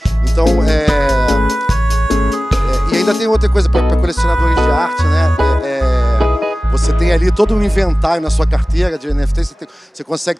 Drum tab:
HH |xxxxxxxxxxxxxxox|----------------|----------------|
SD |----r-------r---|----------------|----------------|
BD |o---o---o---o---|----------------|----------------|